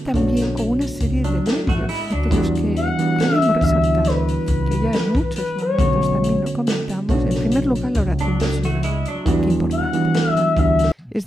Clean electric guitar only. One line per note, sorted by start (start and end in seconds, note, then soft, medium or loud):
1.24 1.66 F#3 medium
1.24 1.66 D4 medium
1.69 1.87 A3 medium
1.69 1.87 F#4 medium
1.89 2.11 G#3 medium
1.89 2.11 E4 medium
2.12 2.53 F#3 medium
2.12 2.53 D4 medium
8.21 8.62 F#3 medium
8.21 8.61 D4 medium
8.65 8.83 A3 medium
8.65 8.83 F#4 medium
8.84 9.06 G#3 medium
8.84 9.06 E4 medium
9.08 9.49 F#3 medium
9.08 9.49 D4 medium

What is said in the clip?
también con una serie de medios, entre los que queríamos resaltar que ya en muchos momentos también lo comentamos. En primer lugar, la oración personal. Qué importante, ¿verdad? Es